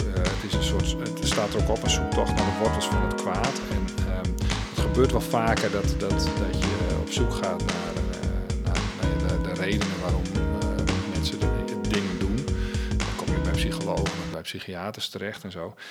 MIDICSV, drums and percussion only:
0, 0, Header, 1, 2, 480
1, 0, Start_track
1, 0, Key_signature, 5, "minor"
1, 0, Tempo, 530973
1, 720, Time_signature, 4, 2, 24, 8
1, 12961, End_track
2, 0, Start_track
2, 0, Title_t, "Drums"
2, 0, Note_on_c, 9, 36, 93
2, 0, Note_on_c, 9, 42, 71
2, 89, Note_off_c, 9, 42, 0
2, 90, Note_off_c, 9, 36, 0
2, 149, Note_on_c, 9, 42, 46
2, 152, Note_on_c, 9, 36, 93
2, 236, Note_on_c, 9, 39, 92
2, 238, Note_off_c, 9, 42, 0
2, 238, Note_on_c, 9, 38, 116
2, 238, Note_on_c, 9, 42, 66
2, 242, Note_off_c, 9, 36, 0
2, 326, Note_off_c, 9, 39, 0
2, 328, Note_off_c, 9, 38, 0
2, 329, Note_off_c, 9, 42, 0
2, 478, Note_on_c, 9, 42, 68
2, 481, Note_on_c, 9, 36, 81
2, 568, Note_off_c, 9, 42, 0
2, 571, Note_off_c, 9, 36, 0
2, 632, Note_on_c, 9, 42, 48
2, 720, Note_off_c, 9, 42, 0
2, 720, Note_on_c, 9, 36, 107
2, 720, Note_on_c, 9, 42, 65
2, 810, Note_off_c, 9, 36, 0
2, 810, Note_off_c, 9, 42, 0
2, 958, Note_on_c, 9, 42, 65
2, 1048, Note_off_c, 9, 42, 0
2, 1107, Note_on_c, 9, 42, 52
2, 1195, Note_on_c, 9, 39, 94
2, 1197, Note_off_c, 9, 42, 0
2, 1197, Note_on_c, 9, 38, 122
2, 1200, Note_on_c, 9, 42, 73
2, 1285, Note_off_c, 9, 39, 0
2, 1287, Note_off_c, 9, 38, 0
2, 1290, Note_off_c, 9, 42, 0
2, 1439, Note_on_c, 9, 36, 93
2, 1441, Note_on_c, 9, 42, 63
2, 1529, Note_off_c, 9, 36, 0
2, 1531, Note_off_c, 9, 42, 0
2, 1590, Note_on_c, 9, 42, 54
2, 1677, Note_off_c, 9, 42, 0
2, 1677, Note_on_c, 9, 42, 72
2, 1680, Note_on_c, 9, 36, 96
2, 1768, Note_off_c, 9, 42, 0
2, 1770, Note_off_c, 9, 36, 0
2, 1917, Note_on_c, 9, 42, 73
2, 1919, Note_on_c, 9, 36, 99
2, 2008, Note_off_c, 9, 42, 0
2, 2010, Note_off_c, 9, 36, 0
2, 2068, Note_on_c, 9, 42, 47
2, 2071, Note_on_c, 9, 36, 97
2, 2155, Note_on_c, 9, 39, 93
2, 2157, Note_on_c, 9, 38, 118
2, 2158, Note_off_c, 9, 42, 0
2, 2158, Note_on_c, 9, 42, 68
2, 2161, Note_off_c, 9, 36, 0
2, 2246, Note_off_c, 9, 39, 0
2, 2248, Note_off_c, 9, 38, 0
2, 2248, Note_off_c, 9, 42, 0
2, 2395, Note_on_c, 9, 42, 72
2, 2485, Note_off_c, 9, 42, 0
2, 2548, Note_on_c, 9, 42, 47
2, 2637, Note_off_c, 9, 42, 0
2, 2637, Note_on_c, 9, 42, 65
2, 2638, Note_on_c, 9, 36, 107
2, 2727, Note_off_c, 9, 42, 0
2, 2729, Note_off_c, 9, 36, 0
2, 2877, Note_on_c, 9, 42, 66
2, 2968, Note_off_c, 9, 42, 0
2, 3026, Note_on_c, 9, 42, 55
2, 3114, Note_on_c, 9, 39, 95
2, 3116, Note_off_c, 9, 42, 0
2, 3116, Note_on_c, 9, 38, 114
2, 3119, Note_on_c, 9, 42, 69
2, 3204, Note_off_c, 9, 39, 0
2, 3206, Note_off_c, 9, 38, 0
2, 3209, Note_off_c, 9, 42, 0
2, 3358, Note_on_c, 9, 36, 92
2, 3358, Note_on_c, 9, 42, 61
2, 3448, Note_off_c, 9, 36, 0
2, 3449, Note_off_c, 9, 42, 0
2, 3509, Note_on_c, 9, 42, 59
2, 3598, Note_off_c, 9, 42, 0
2, 3598, Note_on_c, 9, 42, 69
2, 3599, Note_on_c, 9, 36, 98
2, 3688, Note_off_c, 9, 42, 0
2, 3690, Note_off_c, 9, 36, 0
2, 3839, Note_on_c, 9, 42, 75
2, 3840, Note_on_c, 9, 36, 93
2, 3930, Note_off_c, 9, 36, 0
2, 3930, Note_off_c, 9, 42, 0
2, 3991, Note_on_c, 9, 42, 46
2, 3992, Note_on_c, 9, 36, 94
2, 4077, Note_on_c, 9, 39, 99
2, 4079, Note_on_c, 9, 38, 115
2, 4080, Note_off_c, 9, 42, 0
2, 4080, Note_on_c, 9, 42, 65
2, 4082, Note_off_c, 9, 36, 0
2, 4168, Note_off_c, 9, 39, 0
2, 4170, Note_off_c, 9, 38, 0
2, 4170, Note_off_c, 9, 42, 0
2, 4318, Note_on_c, 9, 42, 66
2, 4320, Note_on_c, 9, 36, 77
2, 4408, Note_off_c, 9, 42, 0
2, 4411, Note_off_c, 9, 36, 0
2, 4470, Note_on_c, 9, 42, 47
2, 4560, Note_off_c, 9, 42, 0
2, 4560, Note_on_c, 9, 36, 109
2, 4560, Note_on_c, 9, 42, 69
2, 4650, Note_off_c, 9, 36, 0
2, 4650, Note_off_c, 9, 42, 0
2, 4803, Note_on_c, 9, 42, 61
2, 4893, Note_off_c, 9, 42, 0
2, 4948, Note_on_c, 9, 42, 56
2, 5038, Note_on_c, 9, 39, 92
2, 5039, Note_off_c, 9, 42, 0
2, 5040, Note_on_c, 9, 38, 117
2, 5043, Note_on_c, 9, 42, 74
2, 5128, Note_off_c, 9, 39, 0
2, 5131, Note_off_c, 9, 38, 0
2, 5133, Note_off_c, 9, 42, 0
2, 5279, Note_on_c, 9, 36, 91
2, 5282, Note_on_c, 9, 42, 57
2, 5370, Note_off_c, 9, 36, 0
2, 5373, Note_off_c, 9, 42, 0
2, 5429, Note_on_c, 9, 42, 54
2, 5517, Note_off_c, 9, 42, 0
2, 5517, Note_on_c, 9, 42, 72
2, 5519, Note_on_c, 9, 36, 105
2, 5607, Note_off_c, 9, 42, 0
2, 5610, Note_off_c, 9, 36, 0
2, 5666, Note_on_c, 9, 38, 63
2, 5756, Note_off_c, 9, 38, 0
2, 5756, Note_on_c, 9, 42, 68
2, 5759, Note_on_c, 9, 36, 94
2, 5847, Note_off_c, 9, 42, 0
2, 5849, Note_off_c, 9, 36, 0
2, 5907, Note_on_c, 9, 42, 47
2, 5911, Note_on_c, 9, 36, 92
2, 5995, Note_on_c, 9, 39, 98
2, 5998, Note_off_c, 9, 42, 0
2, 5998, Note_on_c, 9, 38, 109
2, 5998, Note_on_c, 9, 42, 68
2, 6001, Note_off_c, 9, 36, 0
2, 6086, Note_off_c, 9, 39, 0
2, 6088, Note_off_c, 9, 38, 0
2, 6088, Note_off_c, 9, 42, 0
2, 6151, Note_on_c, 9, 36, 94
2, 6236, Note_on_c, 9, 42, 67
2, 6241, Note_off_c, 9, 36, 0
2, 6327, Note_off_c, 9, 42, 0
2, 6393, Note_on_c, 9, 42, 46
2, 6480, Note_off_c, 9, 42, 0
2, 6480, Note_on_c, 9, 42, 67
2, 6481, Note_on_c, 9, 36, 109
2, 6570, Note_off_c, 9, 42, 0
2, 6571, Note_off_c, 9, 36, 0
2, 6722, Note_on_c, 9, 42, 66
2, 6812, Note_off_c, 9, 42, 0
2, 6868, Note_on_c, 9, 42, 55
2, 6955, Note_on_c, 9, 39, 97
2, 6957, Note_on_c, 9, 38, 113
2, 6958, Note_off_c, 9, 42, 0
2, 6960, Note_on_c, 9, 42, 75
2, 7045, Note_off_c, 9, 39, 0
2, 7047, Note_off_c, 9, 38, 0
2, 7050, Note_off_c, 9, 42, 0
2, 7201, Note_on_c, 9, 36, 91
2, 7203, Note_on_c, 9, 42, 55
2, 7291, Note_off_c, 9, 36, 0
2, 7293, Note_off_c, 9, 42, 0
2, 7352, Note_on_c, 9, 42, 55
2, 7442, Note_off_c, 9, 42, 0
2, 7442, Note_on_c, 9, 36, 96
2, 7442, Note_on_c, 9, 42, 74
2, 7532, Note_off_c, 9, 36, 0
2, 7532, Note_off_c, 9, 42, 0
2, 7682, Note_on_c, 9, 36, 94
2, 7683, Note_on_c, 9, 42, 78
2, 7772, Note_off_c, 9, 36, 0
2, 7774, Note_off_c, 9, 42, 0
2, 7834, Note_on_c, 9, 36, 89
2, 7835, Note_on_c, 9, 42, 50
2, 7922, Note_on_c, 9, 39, 94
2, 7924, Note_off_c, 9, 36, 0
2, 7924, Note_off_c, 9, 42, 0
2, 7924, Note_on_c, 9, 38, 117
2, 7924, Note_on_c, 9, 42, 64
2, 8012, Note_off_c, 9, 39, 0
2, 8014, Note_off_c, 9, 38, 0
2, 8015, Note_off_c, 9, 42, 0
2, 8161, Note_on_c, 9, 42, 63
2, 8163, Note_on_c, 9, 36, 84
2, 8251, Note_off_c, 9, 42, 0
2, 8253, Note_off_c, 9, 36, 0
2, 8314, Note_on_c, 9, 42, 44
2, 8401, Note_off_c, 9, 42, 0
2, 8401, Note_on_c, 9, 42, 62
2, 8402, Note_on_c, 9, 36, 105
2, 8492, Note_off_c, 9, 36, 0
2, 8492, Note_off_c, 9, 42, 0
2, 8643, Note_on_c, 9, 42, 65
2, 8733, Note_off_c, 9, 42, 0
2, 8789, Note_on_c, 9, 42, 53
2, 8877, Note_on_c, 9, 39, 98
2, 8879, Note_off_c, 9, 42, 0
2, 8879, Note_on_c, 9, 38, 110
2, 8882, Note_on_c, 9, 42, 71
2, 8967, Note_off_c, 9, 39, 0
2, 8969, Note_off_c, 9, 38, 0
2, 8972, Note_off_c, 9, 42, 0
2, 9120, Note_on_c, 9, 36, 92
2, 9122, Note_on_c, 9, 42, 56
2, 9211, Note_off_c, 9, 36, 0
2, 9212, Note_off_c, 9, 42, 0
2, 9270, Note_on_c, 9, 42, 58
2, 9358, Note_off_c, 9, 42, 0
2, 9358, Note_on_c, 9, 42, 70
2, 9361, Note_on_c, 9, 36, 98
2, 9448, Note_off_c, 9, 42, 0
2, 9451, Note_off_c, 9, 36, 0
2, 9598, Note_on_c, 9, 42, 76
2, 9600, Note_on_c, 9, 36, 95
2, 9688, Note_off_c, 9, 42, 0
2, 9690, Note_off_c, 9, 36, 0
2, 9751, Note_on_c, 9, 42, 47
2, 9752, Note_on_c, 9, 36, 94
2, 9840, Note_on_c, 9, 39, 89
2, 9841, Note_off_c, 9, 42, 0
2, 9842, Note_on_c, 9, 38, 113
2, 9842, Note_on_c, 9, 42, 68
2, 9843, Note_off_c, 9, 36, 0
2, 9930, Note_off_c, 9, 39, 0
2, 9932, Note_off_c, 9, 38, 0
2, 9933, Note_off_c, 9, 42, 0
2, 10081, Note_on_c, 9, 42, 63
2, 10172, Note_off_c, 9, 42, 0
2, 10235, Note_on_c, 9, 42, 48
2, 10321, Note_on_c, 9, 36, 109
2, 10322, Note_off_c, 9, 42, 0
2, 10322, Note_on_c, 9, 42, 64
2, 10412, Note_off_c, 9, 36, 0
2, 10413, Note_off_c, 9, 42, 0
2, 10560, Note_on_c, 9, 42, 61
2, 10651, Note_off_c, 9, 42, 0
2, 10708, Note_on_c, 9, 42, 52
2, 10796, Note_on_c, 9, 39, 88
2, 10798, Note_on_c, 9, 38, 111
2, 10799, Note_off_c, 9, 42, 0
2, 10801, Note_on_c, 9, 42, 73
2, 10886, Note_off_c, 9, 39, 0
2, 10888, Note_off_c, 9, 38, 0
2, 10891, Note_off_c, 9, 42, 0
2, 11040, Note_on_c, 9, 36, 87
2, 11042, Note_on_c, 9, 42, 60
2, 11130, Note_off_c, 9, 36, 0
2, 11132, Note_off_c, 9, 42, 0
2, 11191, Note_on_c, 9, 42, 58
2, 11281, Note_off_c, 9, 42, 0
2, 11281, Note_on_c, 9, 36, 102
2, 11281, Note_on_c, 9, 42, 72
2, 11371, Note_off_c, 9, 36, 0
2, 11371, Note_off_c, 9, 42, 0
2, 11520, Note_on_c, 9, 36, 93
2, 11521, Note_on_c, 9, 42, 75
2, 11611, Note_off_c, 9, 36, 0
2, 11611, Note_off_c, 9, 42, 0
2, 11673, Note_on_c, 9, 36, 85
2, 11673, Note_on_c, 9, 42, 47
2, 11762, Note_on_c, 9, 39, 99
2, 11763, Note_off_c, 9, 36, 0
2, 11763, Note_off_c, 9, 42, 0
2, 11764, Note_on_c, 9, 38, 112
2, 11765, Note_on_c, 9, 42, 69
2, 11853, Note_off_c, 9, 39, 0
2, 11855, Note_off_c, 9, 38, 0
2, 11855, Note_off_c, 9, 42, 0
2, 12002, Note_on_c, 9, 42, 73
2, 12003, Note_on_c, 9, 36, 75
2, 12092, Note_off_c, 9, 42, 0
2, 12093, Note_off_c, 9, 36, 0
2, 12156, Note_on_c, 9, 42, 47
2, 12242, Note_on_c, 9, 36, 110
2, 12243, Note_off_c, 9, 42, 0
2, 12243, Note_on_c, 9, 42, 63
2, 12332, Note_off_c, 9, 36, 0
2, 12334, Note_off_c, 9, 42, 0
2, 12483, Note_on_c, 9, 42, 66
2, 12573, Note_off_c, 9, 42, 0
2, 12631, Note_on_c, 9, 42, 58
2, 12716, Note_on_c, 9, 39, 99
2, 12718, Note_on_c, 9, 38, 122
2, 12721, Note_off_c, 9, 42, 0
2, 12721, Note_on_c, 9, 42, 71
2, 12806, Note_off_c, 9, 39, 0
2, 12808, Note_off_c, 9, 38, 0
2, 12811, Note_off_c, 9, 42, 0
2, 12961, End_track
0, 0, End_of_file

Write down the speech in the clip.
Eh, het, is een soort, het staat er ook op, een zoektocht naar de wortels van het kwaad. En ehm, het gebeurt wel vaker dat, dat, dat je op zoek gaat naar, eh, naar, naar de, de redenen waarom eh, mensen de, dingen doen. Dan kom je bij psychologen of bij psychiaters terecht en zo.